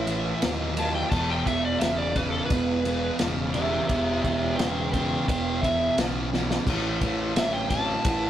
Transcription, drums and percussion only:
0.07 ride medium
0.42 snare loud
0.42 ride medium
0.77 ride medium
1.12 kick loud
1.12 crash medium
1.46 kick medium
1.46 ride medium
1.81 snare loud
1.81 ride loud
2.16 kick medium
2.16 ride medium
2.50 kick loud
2.50 ride medium
2.85 ride medium
3.19 snare loud
3.19 ride medium
3.54 ride medium
3.89 kick loud
3.89 ride medium
4.24 kick medium
4.24 ride medium
4.59 snare loud
4.59 ride medium
4.93 kick medium
4.93 ride medium
5.28 kick loud
5.28 ride medium
5.63 kick medium
5.63 ride medium
5.98 snare loud
5.98 ride medium
6.34 snare medium
6.51 snare medium
6.67 kick loud
6.67 crash loud
7.01 kick medium
7.01 ride medium
7.36 snare loud
7.36 ride loud
7.70 kick medium
7.70 ride medium
8.05 kick loud
8.05 ride loud

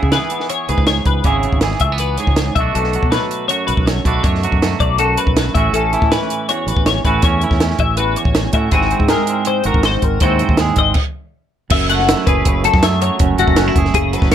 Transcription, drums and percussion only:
0.03 kick medium
0.12 snare loud
0.12 closed hi-hat medium
0.30 closed hi-hat medium
0.40 snare soft
0.49 closed hi-hat medium
0.69 closed hi-hat soft
0.78 kick medium
0.87 snare loud
0.87 closed hi-hat medium
1.05 kick medium
1.05 closed hi-hat medium
1.24 kick loud
1.24 closed hi-hat medium
1.43 closed hi-hat soft
1.52 kick medium
1.61 snare loud
1.61 closed hi-hat medium
1.71 snare soft
1.80 kick medium
1.80 closed hi-hat medium
1.98 closed hi-hat medium
2.17 closed hi-hat medium
2.27 kick medium
2.36 snare loud
2.36 closed hi-hat medium
2.56 kick medium
2.56 closed hi-hat medium
2.75 closed hi-hat medium
2.84 snare soft
2.93 closed hi-hat medium
3.03 kick medium
3.12 snare loud
3.12 closed hi-hat medium
3.31 closed hi-hat medium
3.49 closed hi-hat medium
3.68 closed hi-hat medium
3.77 kick medium
3.87 snare loud
3.87 closed hi-hat medium
4.05 kick medium
4.05 closed hi-hat medium
4.24 kick loud
4.24 closed hi-hat medium
4.35 snare soft
4.43 closed hi-hat soft
4.52 kick medium
4.62 snare loud
4.62 closed hi-hat medium
4.80 kick medium
4.80 closed hi-hat medium
4.98 closed hi-hat medium
5.17 closed hi-hat medium
5.27 kick medium
5.37 snare loud
5.37 closed hi-hat medium
5.55 kick loud
5.55 closed hi-hat medium
5.74 closed hi-hat medium
5.93 closed hi-hat soft
6.02 kick medium
6.12 snare loud
6.12 closed hi-hat medium
6.30 closed hi-hat medium
6.49 closed hi-hat medium
6.68 closed hi-hat medium
6.77 kick medium
6.86 snare loud
6.86 closed hi-hat medium
7.05 kick medium
7.05 closed hi-hat medium
7.22 kick loud
7.22 closed hi-hat medium
7.41 closed hi-hat soft
7.51 kick medium
7.51 snare soft
7.60 snare loud
7.60 closed hi-hat medium
7.70 snare soft
7.79 kick medium
7.79 closed hi-hat soft
7.97 closed hi-hat medium
8.16 closed hi-hat medium
8.25 kick medium
8.35 snare loud
8.35 closed hi-hat medium
8.53 kick medium
8.53 closed hi-hat medium
8.71 kick loud
8.71 closed hi-hat medium
8.82 snare soft
8.91 closed hi-hat soft
9.00 kick medium
9.08 snare loud
9.08 closed hi-hat medium
9.27 closed hi-hat medium
9.45 closed hi-hat medium
9.64 closed hi-hat medium
9.74 kick medium
9.83 snare loud
9.83 closed hi-hat medium
10.02 kick medium
10.02 closed hi-hat medium
10.20 kick loud
10.20 closed hi-hat medium
10.39 closed hi-hat soft
10.49 kick medium
10.57 snare loud
10.57 closed hi-hat medium
10.76 kick medium
10.76 closed hi-hat medium
10.94 kick loud
10.94 crash medium
11.70 kick loud
11.70 crash loud
11.90 closed hi-hat medium
11.99 snare soft
12.09 snare loud
12.09 closed hi-hat loud
12.27 kick medium
12.27 closed hi-hat medium
12.45 kick medium
12.45 closed hi-hat loud
12.64 closed hi-hat medium
12.73 kick loud
12.73 snare soft
12.83 snare loud
12.83 closed hi-hat loud
13.02 closed hi-hat medium
13.19 kick loud
13.19 closed hi-hat medium
13.38 closed hi-hat medium
13.48 kick medium
13.56 snare loud
13.56 closed hi-hat loud
13.76 kick medium
13.76 closed hi-hat medium
13.85 snare soft
13.94 kick medium
13.94 closed hi-hat loud
14.13 closed hi-hat medium
14.22 kick loud
14.22 snare soft
14.31 closed hi-hat loud

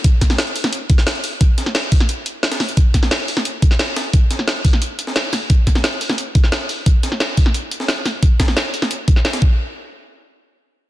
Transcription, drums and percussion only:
0.04 kick loud
0.04 closed hi-hat loud
0.04 closed hi-hat medium
0.21 kick medium
0.21 snare soft
0.21 closed hi-hat medium
0.30 snare soft
0.38 snare loud
0.38 closed hi-hat loud
0.38 closed hi-hat medium
0.47 closed hi-hat soft
0.56 closed hi-hat medium
0.56 open hi-hat medium
0.64 snare medium
0.64 snare soft
0.64 closed hi-hat soft
0.73 closed hi-hat medium
0.73 closed hi-hat loud
0.90 kick loud
0.90 closed hi-hat medium
0.98 snare soft
1.07 snare loud
1.07 closed hi-hat medium
1.15 closed hi-hat soft
1.24 closed hi-hat medium
1.24 open hi-hat medium
1.41 kick loud
1.41 closed hi-hat medium
1.58 snare soft
1.58 closed hi-hat medium
1.66 snare soft
1.75 snare loud
1.75 closed hi-hat medium
1.83 closed hi-hat soft
1.92 kick loud
1.92 closed hi-hat medium
1.92 open hi-hat medium
2.00 snare soft
2.00 closed hi-hat soft
2.09 closed hi-hat medium
2.26 closed hi-hat medium
2.43 snare loud
2.43 closed hi-hat medium
2.52 snare loud
2.52 closed hi-hat soft
2.52 closed hi-hat medium
2.60 snare soft
2.60 open hi-hat medium
2.69 closed hi-hat medium
2.77 kick loud
2.77 closed hi-hat medium
2.94 kick medium
2.94 snare soft
2.94 closed hi-hat medium
3.03 snare soft
3.11 snare loud
3.11 closed hi-hat medium
3.20 closed hi-hat soft
3.28 closed hi-hat medium
3.28 open hi-hat medium
3.37 snare medium
3.37 snare soft
3.45 closed hi-hat medium
3.62 kick loud
3.62 closed hi-hat medium
3.71 snare soft
3.79 snare loud
3.79 closed hi-hat medium
3.88 closed hi-hat soft
3.96 snare loud
3.96 closed hi-hat medium
3.96 open hi-hat medium
4.13 kick loud
4.13 closed hi-hat medium
4.31 snare soft
4.31 closed hi-hat medium
4.39 snare soft
4.48 snare loud
4.48 closed hi-hat medium
4.56 closed hi-hat soft
4.65 kick loud
4.65 closed hi-hat medium
4.65 open hi-hat medium
4.73 snare soft
4.73 closed hi-hat soft
4.82 closed hi-hat medium
4.99 closed hi-hat medium
5.07 snare soft
5.16 snare loud
5.16 closed hi-hat medium
5.24 closed hi-hat soft
5.33 snare soft
5.33 closed hi-hat medium
5.33 open hi-hat medium
5.50 kick loud
5.50 closed hi-hat medium
5.67 kick medium
5.67 snare soft
5.67 closed hi-hat medium
5.75 snare soft
5.84 snare loud
5.84 closed hi-hat medium
5.92 closed hi-hat soft
6.01 closed hi-hat medium
6.01 open hi-hat medium
6.09 snare medium
6.09 snare soft
6.09 closed hi-hat soft
6.18 closed hi-hat medium
6.35 kick loud
6.35 closed hi-hat medium
6.44 snare soft
6.52 snare loud
6.52 closed hi-hat medium
6.61 closed hi-hat soft
6.69 closed hi-hat medium
6.69 open hi-hat medium
6.86 kick loud
6.86 closed hi-hat loud
6.86 closed hi-hat medium
7.03 snare soft
7.03 closed hi-hat medium
7.12 snare soft
7.20 snare loud
7.20 closed hi-hat loud
7.20 closed hi-hat medium
7.29 closed hi-hat soft
7.37 kick loud
7.37 closed hi-hat medium
7.37 open hi-hat medium
7.46 snare soft
7.46 closed hi-hat soft
7.54 closed hi-hat loud
7.54 closed hi-hat medium
7.71 closed hi-hat medium
7.80 snare soft
7.88 snare loud
7.88 closed hi-hat medium
7.97 closed hi-hat soft
8.06 snare soft
8.06 closed hi-hat medium
8.06 open hi-hat medium
8.23 kick loud
8.23 closed hi-hat medium
8.40 kick medium
8.40 snare loud
8.40 snare soft
8.40 closed hi-hat medium
8.48 snare soft
8.57 snare loud
8.57 closed hi-hat loud
8.57 closed hi-hat medium
8.65 closed hi-hat soft
8.74 closed hi-hat medium
8.74 open hi-hat medium
8.82 snare medium
8.82 snare soft
8.82 closed hi-hat soft
8.91 closed hi-hat loud
8.91 closed hi-hat medium
9.08 kick loud
9.08 closed hi-hat medium
9.16 snare soft
9.25 snare loud
9.25 closed hi-hat loud
9.25 closed hi-hat medium
9.33 snare loud
9.33 closed hi-hat soft
9.33 closed hi-hat medium
9.42 kick loud

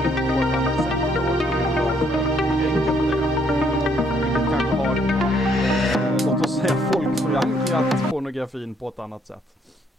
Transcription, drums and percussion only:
5.95 kick loud
6.19 open hi-hat loud
6.44 kick loud
6.68 open hi-hat loud
6.93 kick loud
7.18 open hi-hat loud
7.42 kick loud
7.67 open hi-hat loud
7.91 kick loud

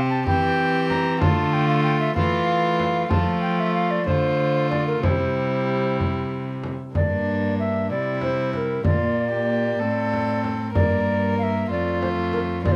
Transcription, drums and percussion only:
0.27 frame drum medium
0.90 frame drum soft
1.22 frame drum medium
2.16 frame drum medium
2.80 frame drum soft
3.11 frame drum medium
4.07 frame drum soft
4.72 frame drum soft
5.03 frame drum medium
6.00 frame drum soft
6.64 frame drum soft
6.95 frame drum medium
8.22 frame drum soft
8.53 frame drum soft
8.85 frame drum medium
10.13 frame drum soft
10.44 frame drum soft
10.75 frame drum medium
12.03 frame drum soft
12.33 frame drum soft
12.65 frame drum medium

